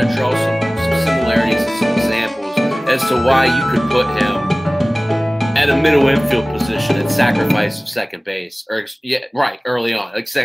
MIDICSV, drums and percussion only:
0, 0, Header, 1, 2, 480
1, 0, Start_track
1, 0, Key_signature, 3, "major"
1, 0, Tempo, 299252
1, 507, Time_signature, 4, 2, 24, 8
1, 13669, End_track
2, 0, Start_track
2, 0, Title_t, "Drums"
2, 28, Note_on_c, 9, 63, 87
2, 34, Note_on_c, 9, 66, 83
2, 34, Note_on_c, 9, 68, 76
2, 36, Note_on_c, 9, 56, 68
2, 189, Note_off_c, 9, 63, 0
2, 195, Note_off_c, 9, 66, 0
2, 195, Note_off_c, 9, 68, 0
2, 197, Note_off_c, 9, 56, 0
2, 270, Note_on_c, 9, 68, 109
2, 270, Note_on_c, 9, 75, 73
2, 272, Note_on_c, 9, 63, 35
2, 276, Note_on_c, 9, 56, 76
2, 430, Note_off_c, 9, 75, 0
2, 431, Note_off_c, 9, 68, 0
2, 433, Note_off_c, 9, 63, 0
2, 436, Note_off_c, 9, 56, 0
2, 504, Note_on_c, 9, 68, 87
2, 509, Note_on_c, 9, 56, 108
2, 519, Note_on_c, 9, 63, 37
2, 664, Note_off_c, 9, 68, 0
2, 669, Note_off_c, 9, 56, 0
2, 679, Note_off_c, 9, 63, 0
2, 765, Note_on_c, 9, 63, 36
2, 926, Note_off_c, 9, 63, 0
2, 985, Note_on_c, 9, 68, 102
2, 990, Note_on_c, 9, 75, 62
2, 991, Note_on_c, 9, 56, 75
2, 998, Note_on_c, 9, 63, 61
2, 1145, Note_off_c, 9, 68, 0
2, 1151, Note_off_c, 9, 56, 0
2, 1151, Note_off_c, 9, 75, 0
2, 1158, Note_off_c, 9, 63, 0
2, 1237, Note_on_c, 9, 56, 68
2, 1397, Note_off_c, 9, 56, 0
2, 1466, Note_on_c, 9, 56, 106
2, 1468, Note_on_c, 9, 68, 86
2, 1483, Note_on_c, 9, 63, 34
2, 1627, Note_off_c, 9, 56, 0
2, 1628, Note_off_c, 9, 68, 0
2, 1643, Note_off_c, 9, 63, 0
2, 1706, Note_on_c, 9, 68, 116
2, 1713, Note_on_c, 9, 63, 35
2, 1715, Note_on_c, 9, 75, 66
2, 1866, Note_off_c, 9, 68, 0
2, 1874, Note_off_c, 9, 63, 0
2, 1875, Note_off_c, 9, 75, 0
2, 1948, Note_on_c, 9, 56, 76
2, 1953, Note_on_c, 9, 63, 34
2, 2109, Note_off_c, 9, 56, 0
2, 2114, Note_off_c, 9, 63, 0
2, 2185, Note_on_c, 9, 63, 88
2, 2190, Note_on_c, 9, 68, 73
2, 2195, Note_on_c, 9, 56, 74
2, 2345, Note_off_c, 9, 63, 0
2, 2350, Note_off_c, 9, 68, 0
2, 2355, Note_off_c, 9, 56, 0
2, 2420, Note_on_c, 9, 56, 103
2, 2428, Note_on_c, 9, 65, 96
2, 2437, Note_on_c, 9, 63, 100
2, 2438, Note_on_c, 9, 75, 105
2, 2581, Note_off_c, 9, 56, 0
2, 2589, Note_off_c, 9, 65, 0
2, 2597, Note_off_c, 9, 63, 0
2, 2598, Note_off_c, 9, 75, 0
2, 2902, Note_on_c, 9, 56, 106
2, 2903, Note_on_c, 9, 63, 100
2, 2920, Note_on_c, 9, 65, 100
2, 2924, Note_on_c, 9, 75, 99
2, 3062, Note_off_c, 9, 56, 0
2, 3064, Note_off_c, 9, 63, 0
2, 3081, Note_off_c, 9, 65, 0
2, 3084, Note_off_c, 9, 75, 0
2, 3150, Note_on_c, 9, 63, 94
2, 3151, Note_on_c, 9, 56, 97
2, 3158, Note_on_c, 9, 65, 98
2, 3170, Note_on_c, 9, 75, 99
2, 3310, Note_off_c, 9, 63, 0
2, 3311, Note_off_c, 9, 56, 0
2, 3318, Note_off_c, 9, 65, 0
2, 3331, Note_off_c, 9, 75, 0
2, 4114, Note_on_c, 9, 56, 99
2, 4125, Note_on_c, 9, 65, 98
2, 4127, Note_on_c, 9, 75, 111
2, 4131, Note_on_c, 9, 63, 102
2, 4274, Note_off_c, 9, 56, 0
2, 4286, Note_off_c, 9, 65, 0
2, 4287, Note_off_c, 9, 75, 0
2, 4291, Note_off_c, 9, 63, 0
2, 4351, Note_on_c, 9, 56, 108
2, 4368, Note_on_c, 9, 63, 35
2, 4369, Note_on_c, 9, 68, 88
2, 4512, Note_off_c, 9, 56, 0
2, 4528, Note_off_c, 9, 63, 0
2, 4529, Note_off_c, 9, 68, 0
2, 4611, Note_on_c, 9, 63, 34
2, 4772, Note_off_c, 9, 63, 0
2, 4836, Note_on_c, 9, 56, 71
2, 4836, Note_on_c, 9, 68, 109
2, 4844, Note_on_c, 9, 75, 66
2, 4854, Note_on_c, 9, 63, 60
2, 4996, Note_off_c, 9, 56, 0
2, 4996, Note_off_c, 9, 68, 0
2, 5004, Note_off_c, 9, 75, 0
2, 5014, Note_off_c, 9, 63, 0
2, 5072, Note_on_c, 9, 56, 75
2, 5233, Note_off_c, 9, 56, 0
2, 5306, Note_on_c, 9, 56, 102
2, 5313, Note_on_c, 9, 68, 89
2, 5328, Note_on_c, 9, 63, 36
2, 5466, Note_off_c, 9, 56, 0
2, 5473, Note_off_c, 9, 68, 0
2, 5489, Note_off_c, 9, 63, 0
2, 5548, Note_on_c, 9, 68, 119
2, 5552, Note_on_c, 9, 63, 35
2, 5559, Note_on_c, 9, 75, 73
2, 5708, Note_off_c, 9, 68, 0
2, 5713, Note_off_c, 9, 63, 0
2, 5719, Note_off_c, 9, 75, 0
2, 5787, Note_on_c, 9, 56, 71
2, 5800, Note_on_c, 9, 63, 36
2, 5948, Note_off_c, 9, 56, 0
2, 5961, Note_off_c, 9, 63, 0
2, 6028, Note_on_c, 9, 56, 74
2, 6029, Note_on_c, 9, 68, 71
2, 6041, Note_on_c, 9, 63, 89
2, 6188, Note_off_c, 9, 56, 0
2, 6189, Note_off_c, 9, 68, 0
2, 6201, Note_off_c, 9, 63, 0
2, 6263, Note_on_c, 9, 56, 110
2, 6263, Note_on_c, 9, 68, 110
2, 6275, Note_on_c, 9, 75, 77
2, 6423, Note_off_c, 9, 56, 0
2, 6424, Note_off_c, 9, 68, 0
2, 6435, Note_off_c, 9, 75, 0
2, 6510, Note_on_c, 9, 63, 38
2, 6671, Note_off_c, 9, 63, 0
2, 6743, Note_on_c, 9, 56, 74
2, 6745, Note_on_c, 9, 68, 85
2, 6747, Note_on_c, 9, 63, 98
2, 6903, Note_off_c, 9, 56, 0
2, 6906, Note_off_c, 9, 68, 0
2, 6907, Note_off_c, 9, 63, 0
2, 6992, Note_on_c, 9, 63, 36
2, 7153, Note_off_c, 9, 63, 0
2, 7219, Note_on_c, 9, 56, 112
2, 7225, Note_on_c, 9, 68, 110
2, 7235, Note_on_c, 9, 63, 36
2, 7235, Note_on_c, 9, 64, 86
2, 7235, Note_on_c, 9, 75, 74
2, 7379, Note_off_c, 9, 56, 0
2, 7386, Note_off_c, 9, 68, 0
2, 7395, Note_off_c, 9, 75, 0
2, 7396, Note_off_c, 9, 63, 0
2, 7396, Note_off_c, 9, 64, 0
2, 7479, Note_on_c, 9, 63, 34
2, 7479, Note_on_c, 9, 64, 70
2, 7640, Note_off_c, 9, 63, 0
2, 7640, Note_off_c, 9, 64, 0
2, 7704, Note_on_c, 9, 56, 74
2, 7704, Note_on_c, 9, 66, 77
2, 7704, Note_on_c, 9, 68, 74
2, 7715, Note_on_c, 9, 63, 88
2, 7864, Note_off_c, 9, 56, 0
2, 7865, Note_off_c, 9, 66, 0
2, 7865, Note_off_c, 9, 68, 0
2, 7876, Note_off_c, 9, 63, 0
2, 7942, Note_on_c, 9, 68, 106
2, 7953, Note_on_c, 9, 75, 78
2, 7957, Note_on_c, 9, 56, 74
2, 7958, Note_on_c, 9, 63, 36
2, 8103, Note_off_c, 9, 68, 0
2, 8114, Note_off_c, 9, 75, 0
2, 8118, Note_off_c, 9, 56, 0
2, 8118, Note_off_c, 9, 63, 0
2, 8186, Note_on_c, 9, 56, 110
2, 8192, Note_on_c, 9, 68, 91
2, 8193, Note_on_c, 9, 63, 38
2, 8347, Note_off_c, 9, 56, 0
2, 8353, Note_off_c, 9, 63, 0
2, 8353, Note_off_c, 9, 68, 0
2, 8438, Note_on_c, 9, 63, 38
2, 8598, Note_off_c, 9, 63, 0
2, 8669, Note_on_c, 9, 56, 73
2, 8670, Note_on_c, 9, 75, 65
2, 8671, Note_on_c, 9, 68, 115
2, 8687, Note_on_c, 9, 63, 65
2, 8829, Note_off_c, 9, 56, 0
2, 8830, Note_off_c, 9, 75, 0
2, 8832, Note_off_c, 9, 68, 0
2, 8847, Note_off_c, 9, 63, 0
2, 8915, Note_on_c, 9, 56, 73
2, 9075, Note_off_c, 9, 56, 0
2, 9155, Note_on_c, 9, 68, 91
2, 9160, Note_on_c, 9, 63, 34
2, 9167, Note_on_c, 9, 56, 105
2, 9316, Note_off_c, 9, 68, 0
2, 9321, Note_off_c, 9, 63, 0
2, 9327, Note_off_c, 9, 56, 0
2, 9396, Note_on_c, 9, 75, 71
2, 9398, Note_on_c, 9, 68, 115
2, 9402, Note_on_c, 9, 63, 37
2, 9557, Note_off_c, 9, 75, 0
2, 9559, Note_off_c, 9, 68, 0
2, 9562, Note_off_c, 9, 63, 0
2, 9639, Note_on_c, 9, 56, 69
2, 9640, Note_on_c, 9, 63, 36
2, 9646, Note_on_c, 9, 66, 80
2, 9800, Note_off_c, 9, 56, 0
2, 9800, Note_off_c, 9, 63, 0
2, 9806, Note_off_c, 9, 66, 0
2, 9873, Note_on_c, 9, 56, 77
2, 9883, Note_on_c, 9, 68, 73
2, 9887, Note_on_c, 9, 63, 88
2, 10034, Note_off_c, 9, 56, 0
2, 10044, Note_off_c, 9, 68, 0
2, 10047, Note_off_c, 9, 63, 0
2, 10114, Note_on_c, 9, 56, 113
2, 10115, Note_on_c, 9, 68, 105
2, 10119, Note_on_c, 9, 75, 72
2, 10129, Note_on_c, 9, 63, 34
2, 10274, Note_off_c, 9, 56, 0
2, 10276, Note_off_c, 9, 68, 0
2, 10279, Note_off_c, 9, 75, 0
2, 10290, Note_off_c, 9, 63, 0
2, 10363, Note_on_c, 9, 63, 36
2, 10523, Note_off_c, 9, 63, 0
2, 10589, Note_on_c, 9, 68, 83
2, 10596, Note_on_c, 9, 63, 98
2, 10603, Note_on_c, 9, 56, 79
2, 10750, Note_off_c, 9, 68, 0
2, 10757, Note_off_c, 9, 63, 0
2, 10763, Note_off_c, 9, 56, 0
2, 10839, Note_on_c, 9, 63, 33
2, 10999, Note_off_c, 9, 63, 0
2, 11059, Note_on_c, 9, 65, 96
2, 11059, Note_on_c, 9, 68, 106
2, 11071, Note_on_c, 9, 56, 108
2, 11071, Note_on_c, 9, 60, 89
2, 11080, Note_on_c, 9, 75, 76
2, 11086, Note_on_c, 9, 63, 38
2, 11086, Note_on_c, 9, 64, 80
2, 11220, Note_off_c, 9, 65, 0
2, 11220, Note_off_c, 9, 68, 0
2, 11231, Note_off_c, 9, 56, 0
2, 11231, Note_off_c, 9, 60, 0
2, 11233, Note_on_c, 9, 60, 96
2, 11240, Note_off_c, 9, 75, 0
2, 11247, Note_off_c, 9, 63, 0
2, 11247, Note_off_c, 9, 64, 0
2, 11324, Note_on_c, 9, 63, 35
2, 11389, Note_on_c, 9, 61, 104
2, 11394, Note_off_c, 9, 60, 0
2, 11484, Note_off_c, 9, 63, 0
2, 11547, Note_on_c, 9, 56, 69
2, 11549, Note_off_c, 9, 61, 0
2, 11560, Note_on_c, 9, 66, 76
2, 11560, Note_on_c, 9, 68, 76
2, 11561, Note_on_c, 9, 63, 87
2, 11707, Note_off_c, 9, 56, 0
2, 11714, Note_on_c, 9, 61, 81
2, 11720, Note_off_c, 9, 66, 0
2, 11720, Note_off_c, 9, 68, 0
2, 11722, Note_off_c, 9, 63, 0
2, 11791, Note_on_c, 9, 75, 72
2, 11796, Note_on_c, 9, 56, 79
2, 11799, Note_on_c, 9, 63, 39
2, 11802, Note_on_c, 9, 66, 97
2, 11802, Note_on_c, 9, 68, 104
2, 11875, Note_off_c, 9, 61, 0
2, 11883, Note_on_c, 9, 61, 84
2, 11951, Note_off_c, 9, 75, 0
2, 11957, Note_off_c, 9, 56, 0
2, 11960, Note_off_c, 9, 63, 0
2, 11962, Note_off_c, 9, 66, 0
2, 11962, Note_off_c, 9, 68, 0
2, 12033, Note_on_c, 9, 64, 103
2, 12035, Note_on_c, 9, 75, 102
2, 12043, Note_off_c, 9, 61, 0
2, 12044, Note_on_c, 9, 61, 112
2, 12047, Note_on_c, 9, 66, 106
2, 12194, Note_off_c, 9, 64, 0
2, 12195, Note_off_c, 9, 75, 0
2, 12204, Note_off_c, 9, 61, 0
2, 12207, Note_off_c, 9, 66, 0
2, 13669, End_track
0, 0, End_of_file